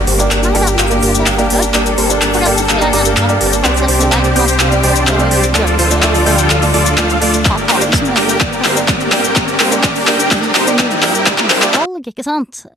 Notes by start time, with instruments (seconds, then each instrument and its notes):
Already playing: string section A#3 D4 G4, riser
0.07 detuned saw bass G1, supersaw synth G4 A#4 C5, open hi-hat
0.19 grand piano A#3 D4 G4 D5, closed hi-hat, cabasa
0.31 detuned saw bass G1, supersaw synth G4 A#4 D5, clap, closed hi-hat, cabasa
0.43 closed hi-hat, cabasa
0.54 detuned saw bass G1, grand piano A#3 D4 G4 D5, supersaw synth G4 A#4 G5, open hi-hat
0.67 closed hi-hat, cabasa
0.79 detuned saw bass G1, supersaw synth G4 A#4 F5, clap, closed hi-hat, cabasa
0.90 grand piano A#3 D4 G4 D5, closed hi-hat, cabasa
1.03 detuned saw bass G1, supersaw synth G4 A#4 D5, open hi-hat
1.15 closed hi-hat, cabasa
1.26 detuned saw bass G1, supersaw synth G4 A#4 F5, clap, closed hi-hat, cabasa
1.38 grand piano A#3 D4 G4 D5, closed hi-hat, cabasa
1.50 detuned saw bass G1, supersaw synth G4 A#4 D5, open hi-hat
1.62 closed hi-hat, cabasa
1.73 detuned saw bass G1, grand piano A#3 D4 G4 D5, supersaw synth G4 A#4 D5, string section A4, clap, closed hi-hat, cabasa
1.86 closed hi-hat, cabasa
1.98 detuned saw bass G1, supersaw synth G4 A#4 C5, open hi-hat
2.09 grand piano A#3 D4 G4 D5, closed hi-hat, cabasa
2.22 detuned saw bass G1, supersaw synth G4 A#4 D5, clap, closed hi-hat, cabasa
2.34 open hi-hat, cabasa
2.45 detuned saw bass G1, grand piano A#3 D4 G4 D5, supersaw synth G4 A#4 G5, open hi-hat
2.57 closed hi-hat, cabasa
2.69 detuned saw bass G1, supersaw synth G4 A#4 F5, clap, closed hi-hat, cabasa
2.81 grand piano A#3 D4 G4 D5, closed hi-hat, cabasa
2.93 detuned saw bass G1, supersaw synth G4 A#4 D5, open hi-hat
3.05 closed hi-hat, cabasa
3.17 detuned saw bass G2, supersaw synth G4 A#4 F5, clap, closed hi-hat, cabasa
3.28 grand piano A#3 D4 G4 D5, closed hi-hat, cabasa
3.41 detuned saw bass G1, supersaw synth G4 A#4 D5, open hi-hat
3.53 closed hi-hat, cabasa
3.64 detuned saw bass C2, string section C3 C4 G4, grand piano C4 D4 G4 D5, supersaw synth G4 C5 D5, clap, closed hi-hat, cabasa
3.77 closed hi-hat, cabasa
3.88 detuned saw bass C2, supersaw synth G4 C5 D5, open hi-hat
4.00 grand piano C4 D4 G4 D5, closed hi-hat, cabasa
4.12 detuned saw bass C2, supersaw synth G4 C5 D5, clap, closed hi-hat, cabasa
4.24 closed hi-hat, cabasa
4.35 detuned saw bass C2, grand piano C4 D4 G4 D5, supersaw synth G4 C5 G5, open hi-hat
4.48 closed hi-hat, cabasa
4.60 detuned saw bass C2, supersaw synth G4 C5 F5, clap, closed hi-hat, cabasa
4.71 grand piano C4 D4 G4 D5, closed hi-hat, cabasa
4.83 detuned saw bass C2, supersaw synth G4 C5 D5, open hi-hat
4.95 closed hi-hat, cabasa
5.07 detuned saw bass C2, supersaw synth G4 C5 F5, clap, closed hi-hat, cabasa
5.19 grand piano C4 D4 G4 D5, closed hi-hat, cabasa
5.31 detuned saw bass C2, supersaw synth G4 C5 D5, open hi-hat
5.43 closed hi-hat, cabasa
5.54 detuned saw bass D2, string section D3 D4 F4 A4, grand piano A3 D4 F4 D5, supersaw synth F4 A4 D5, clap, closed hi-hat, cabasa
5.67 closed hi-hat, cabasa
5.79 detuned saw bass D2, supersaw synth F4 A4 C5, open hi-hat
5.90 grand piano A3 D4 F4 D5, closed hi-hat, cabasa
6.03 detuned saw bass D2, supersaw synth F4 A4 D5, clap, closed hi-hat, cabasa
6.14 open hi-hat, cabasa
6.26 detuned saw bass D2, grand piano A3 D4 F4 D5, supersaw synth F4 A4 G5, open hi-hat
6.38 closed hi-hat, cabasa
6.50 detuned saw bass D2, supersaw synth F4 A4 F5, clap, closed hi-hat, cabasa
6.61 grand piano A3 D4 F4 D5, open hi-hat, cabasa
6.74 detuned saw bass D2, supersaw synth F4 A4 D5, open hi-hat
6.86 closed hi-hat, cabasa
6.97 detuned saw bass D2, grand piano A3 D4 F4 D5, supersaw synth F4 A4 F5, clap, closed hi-hat, cabasa
7.10 closed hi-hat, cabasa
7.21 detuned saw bass D2, grand piano A3 D4 F4 D5, supersaw synth F4 A4 D5, open hi-hat
7.34 closed hi-hat, cabasa
7.45 detuned saw bass G1, grand piano A#3 D4 G4 D5, string section A#3 G4, supersaw synth G4 A#4 D5, kick, clap, closed hi-hat, cabasa
7.57 closed hi-hat, cabasa
7.69 detuned saw bass G1, supersaw synth G4 A#4 C5, clap, open hi-hat
7.80 grand piano A#3 D4 G4 D5, closed hi-hat, cabasa
7.93 detuned saw bass G1, supersaw synth G4 A#4 D5, kick, clap, closed hi-hat, cabasa
8.05 closed hi-hat, cabasa
8.16 detuned saw bass G1, grand piano A#3 D4 G4 D5, supersaw synth G4 A#4 G5, clap, open hi-hat
8.29 closed hi-hat, cabasa
8.40 detuned saw bass G1, grand piano A#3 D4 G4 D5, supersaw synth G4, kick, clap, closed hi-hat, cabasa
8.53 closed hi-hat, cabasa
8.64 detuned saw bass G1, supersaw synth G4 A#4 C5, clap, open hi-hat
8.76 grand piano A#3 D4 G4 D5, closed hi-hat, cabasa
8.88 detuned saw bass G1, supersaw synth G4 A#4 D5, kick, clap, closed hi-hat, cabasa
9.00 closed hi-hat, cabasa
9.12 detuned saw bass G1, grand piano A#3 D4 G4 D5, supersaw synth G4 A#4 G5, clap, open hi-hat
9.24 closed hi-hat, cabasa
9.35 detuned saw bass G1, grand piano A#3 D4 G4 D5, string section C4, supersaw synth G4 A#4 D5, kick, clap, closed hi-hat, cabasa
9.48 closed hi-hat, cabasa
9.60 detuned saw bass G1, supersaw synth G4 A#4 C5, clap, open hi-hat
9.71 grand piano A#3 D4 G4 D5, closed hi-hat, cabasa
9.83 detuned saw bass G1, supersaw synth G4 A#4 D5, kick, clap, closed hi-hat, cabasa
9.95 open hi-hat, cabasa
10.07 detuned saw bass G1, grand piano A#3 D4 G4 D5, supersaw synth G4 A#4 G5, clap, open hi-hat
10.19 closed hi-hat, cabasa
10.31 detuned saw bass G1, grand piano A#3 D4 G4 D5, supersaw synth G4 D5, kick, clap, closed hi-hat, cabasa
10.43 closed hi-hat, cabasa
10.55 detuned saw bass G1, supersaw synth G4 A#4 C5, clap, open hi-hat
10.66 grand piano A#3 D4 G4 D5, closed hi-hat, cabasa
10.79 detuned saw bass G2, supersaw synth G4 A#4 D5, kick, clap, closed hi-hat, cabasa
10.91 closed hi-hat, cabasa
11.02 detuned saw bass G2, grand piano A#3 D4 G4 D5, supersaw synth G4 A#4 G5, clap, open hi-hat
11.15 closed hi-hat, cabasa
11.26 detuned saw bass C2, string section C3 D4, grand piano A#3 D4 G4 D5, supersaw synth G4 A#4 D5, kick, clap, closed hi-hat, cabasa
11.38 clap, closed hi-hat, cabasa
11.50 detuned saw bass C2, supersaw synth G4 A#4 C5, clap, open hi-hat
11.62 grand piano A#3 D4 G4 D5, clap, closed hi-hat, cabasa
11.73 detuned saw bass C2, grand piano A#3 D4 G4, supersaw synth G4 A#4 D5, kick, clap, closed hi-hat, cabasa